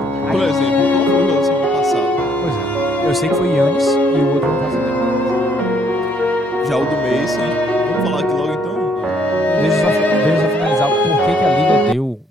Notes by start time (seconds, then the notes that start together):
Already playing: C#2 C#4 C#5
0.22 G#2
0.50 C#4
0.79 F4
1.06 F3 C#4 G#4
1.35 C#5
1.63 F#4 G#4 F#5
1.91 F4
2.17 C#2 F4 F5
2.47 G#2
2.75 C#4
3.02 F4
3.28 F3 C#4 G#4 C#5
3.58 C#5
3.87 G#4
4.15 F4
4.43 C#2 C4 C5
4.72 A#2
5.01 A#3
5.30 F#4
5.58 F#3 A#3 A#4
5.88 F#4
6.19 A#4
6.52 F#4
6.80 C#2 D#4 D#5
7.10 A#2
7.39 A#3
7.68 F#4
7.94 F#3 A#3 A#4
8.22 F#4
8.48 A#4
8.76 F#4
9.03 F#2 D#4 D#5
9.31 F#3
9.57 G#3
9.86 G#4
10.11 G#3 C4 C5
10.38 G#4
10.65 G#4 C5 G#5
10.92 G#4
11.18 F#2 F#4 F#5
11.44 F#3
11.69 G#3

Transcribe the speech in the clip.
Aí- Por exemplo, qual foi o jogo da semana passada? pois é, eu sei que foi Yannis e o outro eu não faço ideia. Pois é. Já o do mês, a gente. Vamos falar aqui logo então do. De- Deixa eu só, deixa eu só finalizar Finaliza por que, que a Liga deu.